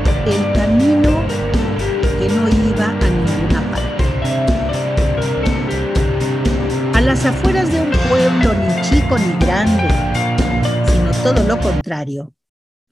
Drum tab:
CC |--------|--------|--------|--------|
HH |xxxxxxxx|xxxxxxxx|xxxxxxxx|xxxxxxxx|
SD |--o---o-|--o---o-|--o---o-|--o---o-|
BD |o-o-o-o-|o-o-o-o-|o-o-o-o-|o-o-o-o-|

CC |x-------|--------|
HH |-xxxxxxx|xxxxxxxx|
SD |--o---o-|--o---oo|
BD |o-o-o-o-|o-o-o-o-|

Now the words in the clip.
El camino que no iba a ninguna parte. A las afueras de un pueblo ni chico ni grande, sino todo lo contrario,